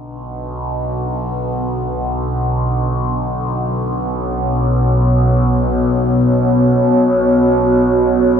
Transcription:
Already playing: synth drone B1 B2, analog synth pad B3 D4 A4 E5
0.39 analog synth pad F#4
4.03 analog synth pad C#5

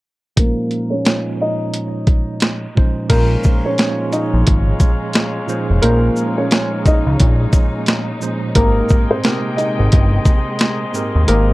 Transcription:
0.36 tine electric piano A#2 F3 G#3 C#4 D#4 C5, upright piano A#3 A#4, kick, closed hi-hat
0.71 closed hi-hat
0.90 upright piano C#4 C#5
1.04 tine electric piano A#2 F3 G#3 C#4 D#4 C#5, snare, closed hi-hat
1.41 upright piano D#4 D#5
1.74 closed hi-hat
2.07 kick, closed hi-hat
2.40 snare, closed hi-hat
2.75 tine electric piano A#2 F3 G#3 C#4 D#4 C5, kick
3.09 analog synth bass A#1, tine electric piano A#2 F3 G#3 C#4 D#4 C5, horn section G#3 F4 C#5, upright piano A#3 A#4, kick, closed hi-hat, crash
3.43 kick, shaker
3.66 upright piano C#4 C#5
3.78 tine electric piano A#2 F3 G#3 C#4 D#4 C#5, snare, closed hi-hat
4.13 upright piano D#4 D#5, closed hi-hat, shaker
4.34 analog synth bass A#1
4.47 analog synth bass G#1, kick, closed hi-hat
4.80 kick, closed hi-hat, shaker
5.13 snare, closed hi-hat
5.47 tine electric piano A#2 F3 G#3 C#4 D#4 C5, shaker
5.70 analog synth bass F1
5.82 analog synth bass A#1, tine electric piano A#2 F3 G#3 C#4 D#4 C5, upright piano A#3 A#4, closed hi-hat
6.16 shaker
6.38 upright piano C#4 C#5
6.50 tine electric piano A#2 F3 G#3 C#4 D#4 C#5, snare, closed hi-hat
6.86 upright piano D#4 D#5, kick, closed hi-hat, shaker
7.07 analog synth bass C#2
7.20 analog synth bass A#1, kick, closed hi-hat
7.53 kick, closed hi-hat, shaker
7.86 snare, closed hi-hat
8.20 tine electric piano A#2 F3 G#3 C#4 D#4 C5, shaker
8.54 analog synth bass G#1, tine electric piano G#2 G#3 C4 G4 A#4, string section G#3 G5, upright piano A#3 A#4, horn section C4 G#4 D#5, kick, closed hi-hat
8.89 kick, shaker
9.11 upright piano C4 C5
9.23 tine electric piano C3 G#3 C4 G4 A#4, snare, closed hi-hat
9.57 upright piano D#4 D#5, closed hi-hat, shaker
9.79 analog synth bass G#1
9.92 analog synth bass G1, kick, closed hi-hat
10.25 kick, closed hi-hat, shaker
10.59 snare, closed hi-hat
10.93 tine electric piano G#2 G#3 C4 G4 A#4, shaker
11.15 analog synth bass D#2
11.27 analog synth bass G#1, tine electric piano G#2 G#3 C4 G4 A#4, upright piano A#3 A#4, string section F4, closed hi-hat

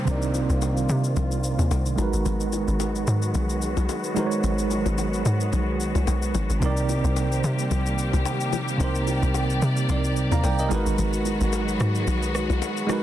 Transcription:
Already playing: string section D#3 G3 A#3 C4, downlifter
0.05 log drum bass C2, tine electric piano C3 C4 D4, string section F4, low conga, shaker
0.10 tine electric piano A#4 D5
0.15 tine electric piano D#4
0.22 shaker
0.34 low bongo, shaker
0.50 log drum bass C2, shaker
0.62 high bongo, shaker
0.77 shaker
0.89 log drum bass C3, shaker
1.04 shaker
1.16 log drum bass C2, low conga, shaker
1.31 shaker
1.44 shaker
1.59 log drum bass D#2, low bongo, shaker
1.71 log drum bass C2, high bongo, shaker
1.86 shaker
1.96 log drum bass G#1, string section F#3 G#3 B3 F#4, tine electric piano G#3 D#4 F#4, low bongo, low conga, shaker
2.01 tine electric piano A#4 B4
2.13 log drum bass G#1, shaker
2.26 log drum bass G#1, low conga, shaker
2.40 shaker
2.53 low bongo, shaker
2.68 log drum bass G#1, shaker
2.80 high bongo, shaker
2.96 shaker
3.07 log drum bass G#2, shaker
3.22 shaker
3.34 log drum bass B1, low conga, shaker
3.50 shaker
3.62 shaker
3.77 log drum bass B1, low bongo, shaker
3.89 high bongo, shaker
4.04 shaker
4.14 tine electric piano G#3 D#4 F#4, low bongo, low conga, shaker
4.19 tine electric piano A#4 C5
4.27 tine electric piano C#5
4.32 shaker
4.44 log drum bass G#1, low conga, shaker
4.59 shaker
4.71 low bongo, shaker
4.86 log drum bass G#1, low bongo, shaker
4.98 high bongo, shaker
5.14 shaker
5.25 log drum bass G#2, high bongo, shaker
5.40 shaker
5.53 log drum bass B1, low conga, shaker
5.80 shaker
5.95 log drum bass C2, low bongo, shaker
6.07 log drum bass B1, high bongo, shaker
6.22 shaker
6.34 log drum bass G#1, low bongo, low conga, shaker
6.50 log drum bass G#1, shaker
6.60 log drum bass C2, tine electric piano C3 C4 D#4, string section G3 A#3 C4 G4, low conga, shaker
6.64 tine electric piano A#4 D5
6.77 shaker
6.89 low bongo, shaker
7.04 log drum bass C2, shaker
7.16 high bongo, shaker
7.32 shaker
7.44 log drum bass C3, shaker
7.59 shaker
7.71 log drum bass C2, low conga, shaker
7.86 shaker
7.99 shaker
8.13 log drum bass C2, low bongo, shaker
8.25 high bongo, shaker
8.41 shaker
8.53 low bongo, low conga, shaker
8.68 shaker
8.78 log drum bass C2, tine electric piano C3 C4 D#4, string section D5, low conga, shaker
8.82 tine electric piano A#4 C5
8.95 shaker
9.07 low bongo, shaker
9.23 log drum bass C2, shaker
9.34 high bongo, shaker
9.50 shaker
9.62 log drum bass C3, shaker
9.77 shaker
9.89 log drum bass C2, tine electric piano C3 C4 D#4 A#4 D5, low conga, shaker
10.04 shaker
10.17 shaker
10.32 log drum bass D#2, tine electric piano F5 A#5, low bongo, shaker
10.44 log drum bass C2, tine electric piano D5 G5, high bongo, shaker
10.59 tine electric piano A#4 D#5, shaker
10.69 log drum bass G#1, string section D#3 F#3 G#3 B3 F#4, tine electric piano G#3 D#4 F#4, low bongo, low conga, shaker
10.73 tine electric piano A#4 B4
10.86 log drum bass G#1, shaker
10.98 log drum bass G#1, low conga, shaker
11.13 shaker
11.25 low bongo, shaker
11.41 log drum bass G#1, shaker
11.53 high bongo, shaker
11.68 shaker
11.80 log drum bass G#2, cross-stick, shaker
11.95 shaker
12.07 log drum bass B1, low conga, shaker
12.23 shaker
12.35 cross-stick, shaker
12.50 log drum bass B1, low bongo, shaker
12.62 high bongo, shaker
12.77 shaker
12.87 tine electric piano G#3 D#4 F#4, cross-stick, low bongo, low conga, shaker
12.91 tine electric piano A#4 B4

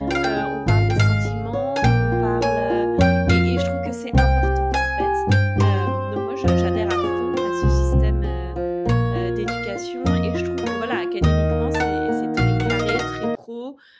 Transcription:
Already playing: double bass C#2, nylon-string guitar C#3
0.07 nylon-string guitar F4, mandolin G5
0.15 mandolin F5
0.24 mandolin G5
0.37 nylon-string guitar G#4
0.66 double bass G#1, nylon-string guitar F4, mandolin F5
0.90 mandolin G5
0.96 double bass G#1, nylon-string guitar G#3, mandolin F5
1.25 nylon-string guitar G#4
1.53 nylon-string guitar C#5
1.76 mandolin G#5
1.82 double bass A#1, nylon-string guitar A#3, mandolin G5
2.12 nylon-string guitar F4
2.41 nylon-string guitar C#5, mandolin G#5
2.70 nylon-string guitar F4
2.98 double bass F2, nylon-string guitar C#5, mandolin G5
3.27 double bass F2, nylon-string guitar F4, mandolin F5
3.57 nylon-string guitar C#5
3.85 nylon-string guitar A#3
4.13 double bass C2, nylon-string guitar C4
4.18 mandolin G5
4.43 nylon-string guitar G4
4.71 nylon-string guitar C4, mandolin G#5
5.00 nylon-string guitar G4
5.27 double bass G2, nylon-string guitar C4
5.32 mandolin G5
5.56 double bass G2, nylon-string guitar G4
5.60 mandolin C5
5.87 nylon-string guitar C4
6.16 nylon-string guitar G4
6.44 double bass F2, nylon-string guitar F3, mandolin D#5
6.75 nylon-string guitar C4
6.90 mandolin C#5
7.04 nylon-string guitar G#4
7.34 nylon-string guitar C4, mandolin C5
7.62 double bass C2, nylon-string guitar G#4
7.92 double bass C2, nylon-string guitar C4
8.24 nylon-string guitar G#4
8.56 nylon-string guitar F3
8.85 double bass A#1, nylon-string guitar A#3, mandolin C#5
9.16 nylon-string guitar F4
9.46 nylon-string guitar A#3, mandolin F5
9.75 nylon-string guitar F4
10.04 double bass F2, nylon-string guitar A#3, mandolin D#5
10.34 nylon-string guitar F4
10.58 mandolin D#5
10.63 nylon-string guitar A#3, mandolin C#5
10.92 nylon-string guitar F4
11.22 double bass D#2, nylon-string guitar D#3, mandolin D#5
11.51 nylon-string guitar A#3
11.74 mandolin A5
11.80 nylon-string guitar A#4, mandolin F#5
12.08 nylon-string guitar A#3
12.37 double bass A#1, nylon-string guitar F#4, mandolin F5
12.60 mandolin F#5
12.65 nylon-string guitar A#3
12.70 mandolin F5
12.79 mandolin D#5
12.89 mandolin F5
12.95 nylon-string guitar F#4
12.99 mandolin D#5
13.23 nylon-string guitar A#3

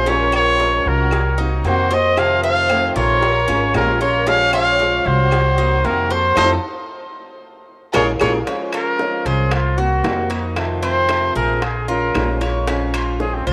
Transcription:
Already playing: upright bass A#1, trumpet C5
0.06 steel-string acoustic guitar F3 G#3 C#4 F4, cuban tres C#4, violin section A#4, trumpet C#5, cowbell, low agogo
0.32 cuban tres F4, violin section A#4, trumpet C#5, low agogo, claves
0.60 steel-string acoustic guitar F3 G#3 C#4 F4, cowbell
0.86 upright bass C2, violin section F#4, trumpet A#4
1.11 muted steel-string acoustic guitar stroke, cowbell, low agogo, claves
1.38 steel-string acoustic guitar A#3 C4 F#4, cuban tres D#4
1.64 upright bass F2, steel-string acoustic guitar C3 D#3 A#3 C4 F#4, violin section F#4, trumpet C5, cowbell, low agogo
1.91 steel-string acoustic guitar A#3 C4 F#4, cuban tres C5, violin section C5, trumpet D#5, cowbell
2.17 steel-string acoustic guitar C3 D#3 A3 C4 F4, violin section C5, trumpet F5, cowbell, low agogo, claves
2.43 cuban tres F4, violin section C5, trumpet F5
2.69 steel-string acoustic guitar C3 D#3 A3 C4 F4, cowbell, low agogo, claves
2.96 upright bass A#1, cuban tres F4, violin section A#4, trumpet C#5, cowbell
3.22 muted steel-string acoustic guitar stroke, cowbell, low agogo
3.48 upright bass G#1, steel-string acoustic guitar G#3 C#4 F4, cuban tres C#4, low agogo
3.74 upright bass A#1, steel-string acoustic guitar F3 G#3 C#4 F4, violin section F4, trumpet A#4, cowbell, low timbale, low agogo, claves
4.01 steel-string acoustic guitar G#3 C#4 F4, cuban tres F4, violin section A#4, trumpet C#5, cowbell
4.27 steel-string acoustic guitar F3 G#3 C#4 F4, cuban tres C#4, violin section C#5, trumpet F5, cowbell, low agogo
4.53 cuban tres F4, violin section C#5, trumpet F5, low agogo, claves
4.79 steel-string acoustic guitar F3 G#3 C#4 F4, cowbell
5.06 upright bass C2, violin section F#4, trumpet C5
5.31 muted steel-string acoustic guitar stroke, cowbell, low agogo, claves
5.58 steel-string acoustic guitar A#3 C4 F#4, cuban tres D#4
5.84 upright bass F2, steel-string acoustic guitar C3 D#3 A#3 C4 F#4, violin section F#4, trumpet A#4, cowbell, low agogo
6.10 steel-string acoustic guitar A#3 C4 F#4, violin section A4, cuban tres C5, trumpet C5, cowbell
6.36 upright bass F2, steel-string acoustic guitar F3 A3 C4, cuban tres D#4 F4 A4, violin section F4 A4 C5, trumpet C5, cowbell, high timbale, claves
7.93 upright bass A#1, steel-string acoustic guitar G#3 A#3 C#4, cuban tres F4 G#4 A#4, violin section G#4 A#4 C#5, trumpet C#5, cowbell, high timbale, claves
8.20 upright bass A#1, steel-string acoustic guitar G#3 A#3 C#4, cuban tres F4 G#4 A#4, violin section G#4 A#4 C#5, trumpet C#5, cowbell, high timbale, claves
8.47 steel-string acoustic guitar F3 G#3 C#4 F4, cuban tres C#4, high bongo, high timbale
8.72 cuban tres F4, trumpet A#4, high timbale, claves
8.99 steel-string acoustic guitar F3 G#3 C#4 F4, high bongo
9.25 upright bass C2, trumpet G#4, cuban tres C5, high timbale
9.51 trumpet F4, muted steel-string acoustic guitar stroke, high bongo, high timbale, claves
9.77 steel-string acoustic guitar A#3 C4 F#4, cuban tres F#4, trumpet F#4
10.03 upright bass F2, steel-string acoustic guitar C3 D#3 A#3 C4 F#4, high bongo, low bongo, high timbale, low timbale
10.29 steel-string acoustic guitar A#3 C4 F#4, cuban tres D#4, high timbale
10.56 steel-string acoustic guitar C3 D#3 A3 C4 F4, high bongo, high timbale, claves
10.83 cuban tres C4, trumpet C5, high bongo, high timbale
11.09 steel-string acoustic guitar C3 D#3 A3 C4 F4, high bongo, high timbale, claves
11.35 upright bass A#1, cuban tres G#4, trumpet A#4
11.62 trumpet G#4, muted steel-string acoustic guitar stroke, high bongo, high timbale
11.88 steel-string acoustic guitar G#3 C#4 F4, cuban tres F4, trumpet A#4, high bongo
12.15 upright bass A#1, steel-string acoustic guitar F3 G#3 C#4 F4, high bongo, low bongo, high timbale, low timbale, claves
12.41 steel-string acoustic guitar G#3 C#4 F4, cuban tres C#5, high bongo, high timbale
12.67 steel-string acoustic guitar F3 G#3 C#4 F4, cuban tres C#4, high bongo, high timbale
12.94 cuban tres F4, high timbale, claves
13.20 steel-string acoustic guitar F3 G#3 C#4 F4, trumpet G#4, high bongo
13.35 trumpet C4
13.47 upright bass C2, trumpet F4, cuban tres C5, high timbale

